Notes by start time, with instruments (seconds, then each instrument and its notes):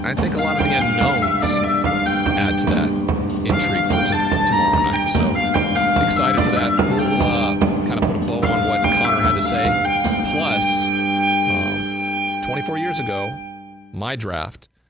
Already playing: viola da gamba G2
0.17 viola da gamba G2, riq, frame drum
0.38 hurdy-gurdy F5
0.58 hurdy-gurdy G5, frame drum
0.80 hurdy-gurdy F5, riq, frame drum
1.01 riq, frame drum
1.22 hurdy-gurdy E5, riq
1.42 hurdy-gurdy D5, riq, frame drum
1.64 hurdy-gurdy E5
1.84 hurdy-gurdy F5, frame drum
2.05 hurdy-gurdy G5, riq, frame drum
2.26 riq, frame drum
2.47 riq
2.67 riq, frame drum
3.08 frame drum
3.29 riq, frame drum
3.49 hurdy-gurdy F5, riq, frame drum
3.70 riq
3.90 hurdy-gurdy G5, riq, frame drum
4.13 hurdy-gurdy A5
4.32 frame drum
4.52 hurdy-gurdy A#5, riq
4.73 riq, frame drum
4.93 hurdy-gurdy G5, frame drum
5.15 viola da gamba G2, riq, frame drum
5.35 hurdy-gurdy F5
5.54 hurdy-gurdy G5, frame drum
5.76 hurdy-gurdy F5, riq, frame drum
5.96 riq, frame drum
6.16 hurdy-gurdy E5, riq
6.37 hurdy-gurdy D5, riq, frame drum
6.57 hurdy-gurdy E5
6.78 hurdy-gurdy F5, frame drum
6.91 hurdy-gurdy A5
6.99 hurdy-gurdy G5, riq, frame drum
7.20 riq, frame drum
7.41 riq
7.61 riq, frame drum
8.02 frame drum
8.22 riq, frame drum
8.42 hurdy-gurdy F5, riq, frame drum
8.62 riq
8.82 hurdy-gurdy G5, riq, frame drum
9.04 hurdy-gurdy E5, riq
9.24 frame drum
9.44 hurdy-gurdy F5, riq
9.65 frame drum
9.85 hurdy-gurdy G5
10.04 viola da gamba G2, hurdy-gurdy G5, riq, frame drum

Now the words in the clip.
I think a lot of the unknowns add to that intrigue for t- tomorrow night. So excited for that. We'll uh, kind of put a bow on what Connor had to say. Plus, um, 24 years ago, my draft,